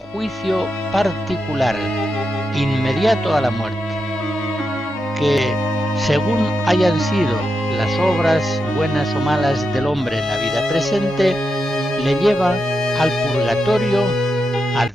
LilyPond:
<<
  \new Staff \with { instrumentName = "Violin" } { \time 12/8 \key cis \minor \tempo 4. = 49 e''4. e''4. cis''4. cis''4. | dis''4. dis''4. bis'8 cis''8 dis''8 dis''4~ dis''16 r16 | gis''1. | }
  \new Staff \with { instrumentName = "Violin" } { \time 12/8 \key cis \minor e'4. gis'4. gis'8 fis'8 e'2 | dis'2. gis'4. fis'4~ fis'16 r16 | e''4 cis''8 dis''4 cis''8 dis''4 cis''8 b'4 gis'8 | }
  \new Staff \with { instrumentName = "Viola" } { \time 12/8 \key cis \minor cis'4. e'8 dis'8 cis'8 e'4. e'8 dis'8 cis'8 | bis4. bis8 dis'8 cis'8 bis4. dis'4~ dis'16 r16 | gis'1. | }
  \new Staff \with { instrumentName = "Cello" } { \clef bass \time 12/8 \key cis \minor gis,1. | gis,1~ gis,4.~ gis,16 r16 | cis2. b,2. | }
>>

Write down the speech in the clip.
juicio particular, inmediato a la muerte, que según hayan sido las obras buenas o malas del hombre en la vida presente, le lleva al purgatorio, al